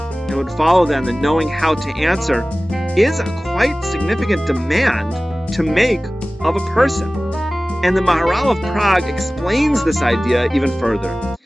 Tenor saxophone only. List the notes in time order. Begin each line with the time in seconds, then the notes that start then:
Already playing: A#3
0.12 C4
0.42 C#4
0.50 D4
0.88 E4
1.24 F4
1.61 D4
1.99 C4
2.17 A#3
2.72 C4
3.10 E4
3.45 F4
3.83 G4
4.23 G#4
4.57 E4
4.94 D4
5.13 B3
5.68 C4
6.41 F4
6.79 G4
7.16 C#4
7.34 D#4
7.51 F4
7.89 G4
8.26 A4
8.64 A3
9.02 C4
9.40 D4
9.59 A3
9.76 C#4
9.96 F4
10.12 D4
10.50 C4
10.89 A#3